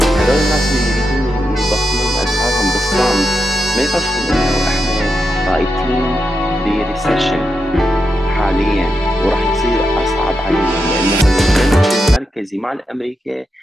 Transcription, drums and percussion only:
0.01 snare loud
0.01 open hi-hat medium
0.01 high bongo medium
11.21 kick loud
11.21 closed hi-hat loud
11.38 kick medium
11.38 snare medium
11.38 closed hi-hat medium
11.48 snare soft
11.48 high bongo soft
11.56 snare loud
11.56 closed hi-hat loud
11.56 open hi-hat medium
11.72 cross-stick medium
11.72 closed hi-hat medium
11.72 high bongo medium
11.82 snare medium
11.90 closed hi-hat medium
11.90 closed hi-hat loud
11.99 closed hi-hat soft
12.07 kick loud
12.07 closed hi-hat medium
12.07 high bongo medium

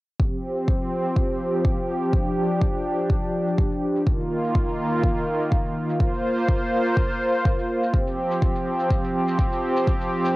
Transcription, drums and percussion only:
0.20 kick loud
0.20 shaker medium
0.33 shaker soft
0.57 shaker medium
0.68 kick loud
0.68 shaker medium
0.82 shaker soft
1.06 shaker medium
1.16 kick loud
1.30 shaker soft
1.54 shaker medium
1.65 kick loud
1.78 shaker soft
2.02 shaker medium
2.13 kick loud
2.27 shaker soft
2.51 shaker medium
2.62 kick loud
2.62 shaker medium
2.75 shaker soft
2.99 shaker medium
3.10 kick loud
3.10 shaker medium
3.23 shaker soft
3.48 shaker medium
3.58 kick loud
3.58 shaker medium
3.72 shaker soft
3.96 shaker medium
4.07 kick loud
4.07 shaker medium
4.20 shaker soft
4.44 shaker medium
4.55 kick loud
4.55 shaker medium
4.68 shaker soft
4.93 shaker medium
5.03 kick loud
5.03 shaker medium
5.17 shaker soft
5.41 shaker medium
5.52 kick loud
5.52 shaker medium
5.65 shaker soft
5.90 shaker medium
6.00 kick loud
6.00 shaker medium
6.14 shaker soft
6.38 shaker medium
6.48 kick loud
6.48 shaker medium
6.62 shaker soft
6.86 shaker medium
6.97 kick loud
6.97 shaker medium
7.11 shaker soft
7.35 shaker medium
7.45 kick loud
7.45 shaker medium
7.59 shaker soft
7.83 shaker medium
7.94 kick loud
7.94 shaker medium
8.07 shaker soft
8.31 shaker medium
8.42 kick loud
8.42 shaker medium
8.55 shaker soft
8.80 shaker medium
8.90 kick loud
8.90 shaker medium
9.04 shaker soft
9.28 shaker medium
9.39 kick loud
9.39 shaker medium
9.52 shaker soft
9.76 shaker medium
9.87 kick loud
9.87 shaker medium
10.01 shaker soft
10.25 shaker medium

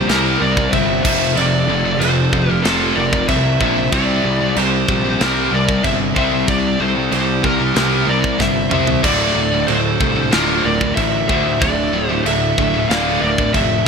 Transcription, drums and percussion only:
0.09 snare loud
0.09 china medium
0.57 kick medium
0.73 kick medium
0.73 china medium
1.05 kick loud
1.05 crash loud
1.37 china medium
2.01 china medium
2.33 kick medium
2.65 snare loud
2.65 china medium
3.13 kick medium
3.29 kick medium
3.29 china medium
3.61 kick medium
3.92 kick loud
3.92 china medium
4.56 china medium
4.88 kick medium
5.21 snare loud
5.21 china medium
5.69 kick medium
5.84 kick medium
5.84 china medium
6.16 kick medium
6.48 kick loud
6.48 china medium
7.12 china medium
7.44 kick medium
7.76 snare loud
7.76 china medium
8.24 kick medium
8.40 kick medium
8.40 snare medium
8.71 mid tom medium
8.87 floor tom medium
9.04 kick loud
9.04 china medium
9.04 crash loud
9.68 china medium
10.01 kick medium
10.32 snare loud
10.32 china medium
10.81 kick medium
10.97 kick medium
10.97 china medium
11.29 kick medium
11.62 kick loud
11.62 china medium
12.26 china medium
12.58 kick medium
12.91 snare loud
12.91 china medium
13.38 kick medium
13.54 kick medium
13.54 china medium

